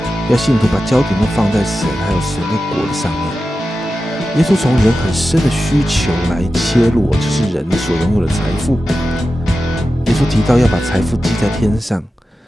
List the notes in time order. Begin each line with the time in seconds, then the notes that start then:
0.03 A1 A2 E3 A3 C#4 E4 B4, closed hi-hat
0.34 A1 A2 E3 A3 C#4 E4 C#5, closed hi-hat
0.62 A1 A2 E3 A3 C#4 E4, snare, closed hi-hat, tambourine
0.92 A1 A2 E3 A3 C#4 E4 B4, closed hi-hat
1.22 A1 A2 E3 A3 C#4 E4 A4, kick, closed hi-hat
1.51 A1 A2 E3 A3 C#4 E4 A4, closed hi-hat
1.81 A1 A2 E3 A3 C#4 E4 B4, snare, closed hi-hat, tambourine
2.11 G1 G2 D3 G3 B3 D4, kick, closed hi-hat
2.42 G2 D3 G3 B3 D4 B4
2.71 G2 D3 G3 B3 D4 C#5
2.85 B4
3.00 G2 D3 G3 B3 D4
3.30 G2 D3 G3 B3 D4 E4
3.59 A2 E3 A3 C#4 E4
3.89 A2 E3 A3 C#4 E4
4.10 D4
4.19 A2 E3 A3 C#4 E4, snare
4.35 snare
4.47 A2 E3 A3 B3 C#4 E4, snare
4.52 C4
4.56 D4 E4
4.61 F4 G4, snare
4.67 A4 B4
4.72 C5 D5
4.77 E1 E2 B2 E3 B3 E4 G#4, kick, crash
5.08 E1 E2 B2, closed hi-hat
5.37 G#1 G#2 D#3 G#3 D#4 G#4, snare, closed hi-hat, tambourine
5.67 closed hi-hat
5.95 B1 B2 F#3 B3 E4 G#4, kick, closed hi-hat
6.24 E1 E2 B2, closed hi-hat
6.54 A1 A2 E3 A3, snare, closed hi-hat, tambourine
6.84 E1 E2 B2, closed hi-hat
7.13 D2 D3 A3 D4, kick, closed hi-hat
7.43 muted overdriven electric guitar stroke, muted fingered electric bass stroke, closed hi-hat
7.72 B1 B2 F#3 B3, snare, closed hi-hat, tambourine
8.01 E1 E2 B2, closed hi-hat
8.30 G#1 G#2 D#3 G#3 B3 E4 G#4, kick, closed hi-hat
8.59 E1 E2 B2, closed hi-hat
8.89 E1 E2 B2 E3, snare, closed hi-hat, tambourine
9.18 E1 E2 B2, closed hi-hat
9.48 E1 E2 B2 E3, kick, closed hi-hat
9.77 E1 E2 B2, closed hi-hat
10.06 G#1 G#2 D#3 G#3 D#4 G#4, snare, closed hi-hat, tambourine
10.36 closed hi-hat
10.65 B1 B2 F#3 B3 E4 G#4, kick, closed hi-hat
10.95 E1 E2 B2, closed hi-hat
11.24 A1 A2 E3 A3, snare, closed hi-hat, tambourine
11.54 E1 E2 B2, closed hi-hat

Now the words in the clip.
要信徒把焦点都放在神还有神的国的上面。耶稣从人很深的需求来切入，就是人所拥有的财富。耶稣提到要把财富积在天上。